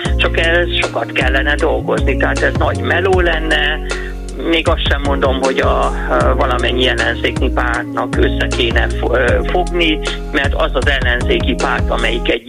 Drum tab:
HH |x-x-x-x-x-x-x-x-|x-x-x-x-x-x-x-o-|x-x-x-x-x-x-x-x-|x-x-x-x-x-x-x-o-|
SD |-r--o---r---o---|-r--o---r---o---|-r--o---r---o---|-r--o-------o---|
BD |o-----o---o--o--|o-------oooo-o--|o-----o---o--o--|o-----o-oooo-o--|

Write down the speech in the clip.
csak ez sokat kellene dolgozni, tehát ez nagy meló lenne, még azt sem mondom, hogy a, a valamennyi ellenzéki pártnak össze kéne fogni, mert az az ellenzéki párt, amelyik egy